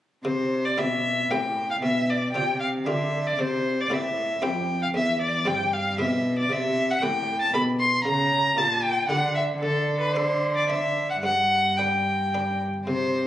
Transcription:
0.25 0.79 C3 soft
0.25 0.74 C3 soft
0.25 0.67 C5 medium
0.65 0.80 D5 medium
0.77 1.30 B2 soft
0.77 1.26 B2 soft
0.77 1.16 C4 soft
0.77 1.16 E4 soft
0.77 1.16 G4 soft
0.77 1.32 E5 medium
1.30 1.81 A2 soft
1.30 1.79 A2 soft
1.30 1.68 C4 soft
1.30 1.69 E4 soft
1.30 1.69 G4 soft
1.30 1.70 G5 medium
1.71 1.76 F5 medium
1.81 2.33 B2 soft
1.81 2.31 B2 soft
1.81 2.11 E5 medium
2.10 2.32 D5 medium
2.33 2.88 C3 soft
2.33 2.83 C3 soft
2.33 2.72 D4 soft
2.33 2.73 F4 soft
2.33 2.73 G4 soft
2.33 2.59 G5 medium
2.60 2.68 F5 medium
2.86 3.38 D3 soft
2.86 3.35 D3 soft
2.86 3.24 D4 soft
2.86 3.25 F4 soft
2.86 3.25 G4 soft
2.86 3.29 E5 soft
3.27 3.42 D5 medium
3.39 3.90 C3 medium
3.39 3.87 C3 soft
3.39 3.82 C5 medium
3.80 3.95 D5 medium
3.90 4.39 A2 soft
3.90 4.42 A2 soft
3.90 4.28 C4 soft
3.90 4.29 E4 soft
3.90 4.29 G4 soft
3.90 4.45 E5 medium
4.42 4.90 F2 soft
4.42 4.94 F2 soft
4.42 4.80 C4 soft
4.42 4.80 E4 soft
4.42 4.80 G4 soft
4.42 4.82 G5 medium
4.83 4.88 F5 medium
4.94 5.42 E2 soft
4.94 5.48 E2 medium
4.94 5.20 E5 medium
5.21 5.49 D5 medium
5.45 5.94 G2 soft
5.45 6.00 G2 soft
5.45 5.83 C4 soft
5.45 5.84 E4 soft
5.45 5.84 G4 soft
5.45 5.75 G5 medium
5.73 5.98 F5 medium
5.98 6.50 B2 medium
5.98 6.46 B2 soft
5.98 6.36 C4 soft
5.98 6.36 E4 soft
5.98 6.36 G4 soft
5.98 6.37 E5 medium
6.39 6.54 D5 medium
6.50 6.98 C3 soft
6.50 7.01 C3 medium
6.50 6.92 E5 medium
6.91 7.04 F#5 medium
7.02 7.50 A2 soft
7.02 7.53 A2 medium
7.02 7.40 A3 soft
7.02 7.40 E4 soft
7.02 7.40 G4 soft
7.02 7.41 G5 medium
7.41 7.54 A5 medium
7.54 8.02 B2 soft
7.54 8.05 B2 medium
7.54 7.91 A3 soft
7.54 7.91 E4 soft
7.54 7.92 G4 soft
7.54 7.62 B5 medium
7.80 8.04 C6 medium
8.04 8.53 C#3 soft
8.04 8.57 C#3 medium
8.04 8.59 A#5 medium
8.57 9.05 A#2 soft
8.57 9.08 A#2 medium
8.57 8.95 E4 soft
8.57 8.95 G4 soft
8.57 8.84 A5 medium
8.82 9.07 G5 medium
9.08 9.57 D3 soft
9.08 9.61 D3 medium
9.08 9.47 E4 soft
9.08 9.48 G4 soft
9.08 9.34 F#5 medium
9.35 9.43 E5 medium
9.61 11.19 D3 medium
9.61 11.19 D3 soft
9.61 10.00 A4 medium
10.01 10.15 B4 medium
10.13 10.54 D4 soft
10.13 10.54 A4 soft
10.13 10.54 C5 medium
10.57 10.69 D5 medium
10.69 11.20 D4 soft
10.69 11.20 C5 soft
10.69 11.09 E5 medium
11.10 11.16 F#5 soft
11.22 12.63 G2 soft
11.22 11.78 F#5 medium
11.77 12.18 D4 soft
11.77 12.18 B4 soft
11.77 12.59 G5 medium
12.34 12.73 D4 soft
12.34 12.73 B4 soft
12.86 13.27 C3 medium
12.86 13.27 C3 soft
12.86 13.27 C5 medium

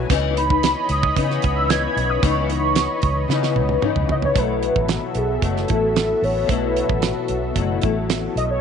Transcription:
0.00 0.10 A3 medium
0.00 0.11 E4 medium
0.09 0.73 C#2 loud
0.09 0.36 C#3 loud
0.09 4.32 E3 medium
0.09 0.36 E3 loud
0.09 0.37 B3 loud
0.09 0.35 D#4 loud
0.09 4.32 C#5 medium
0.09 2.21 D#5 medium
0.09 4.32 B5 medium
0.09 kick loud
0.09 closed hi-hat loud
0.36 1.16 E3 soft
0.36 1.17 B3 soft
0.36 1.16 D#4 medium
0.36 0.92 B5 loud
0.36 closed hi-hat medium
0.50 kick loud
0.63 snare loud
0.63 closed hi-hat loud
0.89 1.11 C#2 loud
0.89 1.58 D#6 loud
0.89 closed hi-hat medium
1.03 kick loud
1.15 1.67 C#3 medium
1.15 1.38 C#3 loud
1.15 1.69 E3 medium
1.15 1.70 B3 medium
1.15 1.70 D#4 medium
1.15 kick loud
1.15 closed hi-hat medium
1.30 snare soft
1.42 1.86 C#2 loud
1.42 kick loud
1.42 closed hi-hat medium
1.56 1.71 E6 loud
1.68 2.21 C#3 medium
1.68 2.23 E3 medium
1.68 2.23 B3 medium
1.68 2.23 D#4 medium
1.68 2.11 G#6 loud
1.68 snare loud
1.68 closed hi-hat loud
1.97 2.18 B1 medium
1.97 closed hi-hat medium
2.10 2.24 D#6 loud
2.22 2.86 C#2 loud
2.22 2.49 C#3 medium
2.22 2.49 E3 medium
2.22 2.49 B3 loud
2.22 2.48 D#4 medium
2.22 4.34 D#5 medium
2.22 3.83 C#6 loud
2.22 kick loud
2.22 closed hi-hat loud
2.49 3.29 E3 soft
2.49 3.30 B3 soft
2.49 3.29 D#4 soft
2.49 closed hi-hat medium
2.75 snare loud
2.75 closed hi-hat loud
3.02 3.24 C#2 loud
3.02 kick medium
3.02 closed hi-hat medium
3.28 3.80 C#3 medium
3.28 3.57 C#3 loud
3.28 3.82 E3 medium
3.28 3.83 B3 medium
3.28 3.83 D#4 medium
3.28 snare medium
3.43 snare medium
3.56 3.77 C#2 loud
3.56 high tom medium
3.69 high tom medium
3.81 4.33 C#3 medium
3.81 4.35 E3 medium
3.81 4.37 B3 medium
3.81 4.37 D#4 medium
3.81 muted fingered electric bass stroke medium
3.81 mid tom loud
3.96 4.06 C#2 medium
3.96 mid tom loud
4.09 4.30 C#3 loud
4.09 4.17 D#5 loud
4.09 floor tom loud
4.22 4.40 C#5 loud
4.22 floor tom loud
4.33 4.68 B1 medium
4.33 5.40 B2 medium
4.33 5.41 F#3 medium
4.33 5.42 A3 medium
4.33 8.59 B3 medium
4.33 8.59 F#4 medium
4.33 8.59 A4 medium
4.33 8.59 E5 medium
4.33 kick loud
4.33 closed hi-hat medium
4.38 5.44 E4 medium
4.38 5.19 B4 loud
4.63 closed hi-hat medium
4.76 4.97 A1 medium
4.76 kick medium
4.89 snare loud
4.89 closed hi-hat medium
5.15 5.37 B1 loud
5.15 5.46 G#4 medium
5.15 closed hi-hat medium
5.41 5.64 F#1 medium
5.41 5.69 B2 medium
5.41 5.69 F#3 medium
5.41 5.68 A3 medium
5.41 5.67 E4 medium
5.41 6.25 A4 loud
5.41 kick loud
5.41 closed hi-hat medium
5.57 snare soft
5.68 6.12 A1 medium
5.68 6.47 F#3 soft
5.68 6.49 A3 soft
5.68 6.51 E4 soft
5.68 kick medium
5.68 closed hi-hat medium
5.96 snare loud
5.96 closed hi-hat loud
6.22 6.44 A1 medium
6.22 6.52 C#5 medium
6.22 open hi-hat soft
6.46 6.81 B1 loud
6.46 7.53 B2 medium
6.46 7.54 F#3 medium
6.46 7.55 A3 medium
6.46 7.57 B4 loud
6.46 kick loud
6.46 closed hi-hat loud
6.51 7.57 E4 medium
6.77 closed hi-hat medium
6.89 7.11 A1 medium
6.89 kick medium
7.02 snare loud
7.02 closed hi-hat medium
7.28 7.51 B1 loud
7.28 closed hi-hat medium
7.54 7.77 F#1 medium
7.54 7.82 B2 medium
7.54 7.83 F#3 medium
7.54 7.82 A3 medium
7.54 7.80 E4 medium
7.54 kick medium
7.54 closed hi-hat medium
7.82 8.26 A1 medium
7.82 8.61 F#3 soft
7.82 8.61 A3 medium
7.82 8.61 E4 medium
7.82 kick medium
7.82 closed hi-hat medium
8.10 snare loud
8.10 closed hi-hat loud
8.36 8.57 B1 medium
8.36 8.49 D#5 loud
8.36 closed hi-hat medium
8.50 8.61 C#5 loud

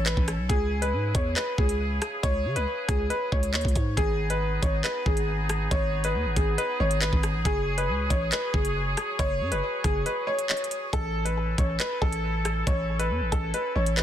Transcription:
0.00 0.16 A1 loud
0.00 3.80 C#4 medium
0.00 3.80 E4 medium
0.00 0.46 A4 medium
0.06 0.23 B4 medium
0.06 clap loud
0.06 closed hi-hat medium
0.17 0.40 A1 loud
0.17 kick loud
0.28 cross-stick loud
0.28 closed hi-hat medium
0.39 0.49 B1 loud
0.49 0.95 C#2 loud
0.49 3.80 C#3 medium
0.49 0.80 G#4 loud
0.49 3.80 G#4 medium
0.49 kick loud
0.49 closed hi-hat medium
0.82 1.13 B4 medium
0.82 closed hi-hat medium
0.93 1.14 G#2 loud
1.15 1.36 E2 loud
1.15 1.32 C#5 medium
1.15 kick loud
1.15 closed hi-hat medium
1.36 1.54 B4 medium
1.36 clap loud
1.36 closed hi-hat medium
1.58 2.00 C#2 loud
1.58 2.20 G#4 medium
1.58 kick loud
1.69 closed hi-hat medium
2.02 cross-stick loud
2.02 closed hi-hat medium
2.23 2.47 C#2 loud
2.23 2.54 C#5 loud
2.23 kick loud
2.23 closed hi-hat medium
2.45 2.58 C#3 loud
2.56 2.66 C#2 loud
2.56 2.87 B4 medium
2.56 closed hi-hat medium
2.88 3.10 C#2 loud
2.88 3.06 G#4 medium
2.88 kick medium
2.88 cross-stick medium
2.88 closed hi-hat medium
3.10 3.28 B4 medium
3.10 closed hi-hat medium
3.32 3.55 C#2 loud
3.32 3.50 C#5 medium
3.32 kick loud
3.43 closed hi-hat medium
3.54 3.64 D#2 loud
3.54 3.95 C#5 medium
3.54 clap loud
3.54 closed hi-hat soft
3.61 3.75 C#2 loud
3.61 kick loud
3.61 closed hi-hat medium
3.68 closed hi-hat medium
3.75 3.97 G#2 loud
3.75 kick loud
3.75 closed hi-hat medium
3.97 4.60 G#1 loud
3.97 7.42 B3 medium
3.97 7.42 D#4 medium
3.97 4.28 G#4 loud
3.97 10.89 G#4 medium
3.97 kick loud
3.97 closed hi-hat medium
4.30 4.61 B4 medium
4.30 closed hi-hat medium
4.62 4.83 G#1 loud
4.62 4.80 C#5 medium
4.62 kick loud
4.62 closed hi-hat medium
4.84 5.02 B4 medium
4.84 clap loud
4.84 closed hi-hat medium
5.06 5.69 G#1 loud
5.06 5.67 G#4 medium
5.06 kick loud
5.17 closed hi-hat medium
5.49 cross-stick loud
5.49 closed hi-hat medium
5.71 6.16 G#1 loud
5.71 6.02 C#5 loud
5.71 kick loud
5.71 closed hi-hat medium
6.04 6.35 B4 medium
6.04 closed hi-hat medium
6.15 6.27 D#2 loud
6.26 6.36 G#1 loud
6.36 6.57 G#1 loud
6.36 6.54 G#4 medium
6.36 kick loud
6.36 closed hi-hat medium
6.58 6.76 B4 medium
6.58 closed hi-hat medium
6.80 7.11 G#1 loud
6.80 6.97 C#5 medium
6.91 closed hi-hat medium
7.01 7.19 B4 medium
7.01 clap loud
7.01 closed hi-hat medium
7.13 7.36 G#1 loud
7.13 kick loud
7.23 cross-stick loud
7.23 closed hi-hat medium
7.34 7.45 A1 loud
7.45 7.90 F#1 loud
7.45 10.90 F#3 medium
7.45 10.90 F#4 medium
7.45 7.76 G#4 loud
7.45 10.90 C#5 medium
7.45 kick loud
7.45 closed hi-hat medium
7.78 8.08 B4 medium
7.78 closed hi-hat medium
7.89 8.09 C#2 loud
8.10 8.31 A1 loud
8.10 8.28 C#5 medium
8.10 kick loud
8.10 closed hi-hat medium
8.32 8.50 B4 medium
8.32 clap loud
8.32 closed hi-hat medium
8.54 8.96 F#1 loud
8.54 9.15 G#4 medium
8.54 kick loud
8.65 closed hi-hat medium
8.97 cross-stick loud
8.97 closed hi-hat medium
9.19 9.42 F#1 loud
9.19 9.50 C#5 loud
9.19 kick loud
9.19 closed hi-hat medium
9.41 9.53 F#2 loud
9.52 9.62 F#1 loud
9.52 9.82 B4 medium
9.52 closed hi-hat medium
9.84 10.05 F#1 loud
9.84 10.02 G#4 medium
9.84 kick loud
9.84 cross-stick medium
9.84 closed hi-hat medium
10.06 10.23 B4 medium
10.06 closed hi-hat medium
10.27 10.45 C#5 medium
10.39 closed hi-hat medium
10.49 10.90 C#5 medium
10.49 clap loud
10.49 closed hi-hat soft
10.57 closed hi-hat medium
10.64 closed hi-hat medium
10.71 closed hi-hat medium
10.93 11.56 A1 loud
10.93 14.03 C#4 medium
10.93 14.03 E4 medium
10.93 14.03 A4 medium
10.93 11.24 A4 loud
10.93 kick loud
10.93 closed hi-hat medium
11.25 11.56 B4 medium
11.25 closed hi-hat medium
11.58 11.79 A1 loud
11.58 11.76 C#5 medium
11.58 kick loud
11.58 closed hi-hat medium
11.80 11.97 B4 loud
11.80 clap loud
11.80 closed hi-hat medium
12.02 12.64 A1 loud
12.02 12.63 A4 loud
12.02 kick loud
12.12 closed hi-hat medium
12.45 cross-stick loud
12.45 closed hi-hat medium
12.67 13.12 A1 loud
12.67 12.98 C#5 medium
12.67 kick loud
12.67 closed hi-hat medium
12.99 13.30 B4 medium
12.99 closed hi-hat medium
13.10 13.23 E2 loud
13.21 13.32 A1 medium
13.32 13.53 A1 loud
13.32 13.50 A4 medium
13.32 kick medium
13.32 closed hi-hat medium
13.54 13.71 B4 medium
13.54 closed hi-hat medium
13.76 14.03 A1 loud
13.76 13.93 C#5 medium
13.86 closed hi-hat medium
13.97 14.03 B4 medium
13.97 clap loud
13.97 closed hi-hat medium

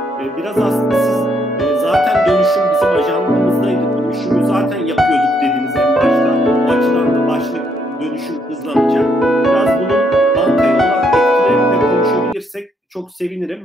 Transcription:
0.00 0.18 G#4 medium
0.56 1.54 B2 soft
0.56 1.55 A3 medium
0.56 1.55 D4 medium
0.56 0.88 A4 medium
0.91 1.61 C#5 medium
1.59 1.94 D5 medium
1.94 2.14 F#5 loud
2.15 2.26 E5 loud
2.28 2.83 D5 loud
2.82 2.94 B4 medium
2.95 3.27 A4 medium
3.28 4.29 B2 medium
3.28 4.29 A3 soft
3.28 4.29 D4 medium
4.30 4.61 B2 medium
4.30 4.61 A3 soft
4.30 4.61 D4 medium
4.98 5.81 F#5 loud
5.76 5.95 D5 medium
5.96 6.02 C5 medium
6.01 7.03 C#3 soft
6.01 7.04 B3 soft
6.01 7.04 E4 medium
6.01 6.48 C#5 medium
6.46 6.67 A4 medium
6.69 7.01 B4 medium
7.04 7.35 C#3 medium
7.04 7.35 B3 soft
7.04 7.35 E4 medium
8.74 9.72 C#3 medium
8.74 9.73 B3 soft
8.74 9.73 E4 medium
8.74 8.99 G#4 medium
8.99 9.22 A4 medium
9.22 9.42 B4 medium
9.44 9.65 C#5 medium
9.66 9.71 E5 medium
9.89 10.11 C#5 medium
10.12 10.35 C#5 medium
10.35 10.55 D5 medium
10.46 10.76 C#3 medium
10.46 10.76 B3 soft
10.46 10.77 E4 medium
10.58 10.80 E5 loud
10.79 11.02 F#5 loud
11.03 11.45 G#5 loud
11.13 11.83 B4 loud
11.48 12.33 B2 medium
11.48 12.33 A3 soft
11.48 12.33 D4 medium
11.81 12.33 A4 loud

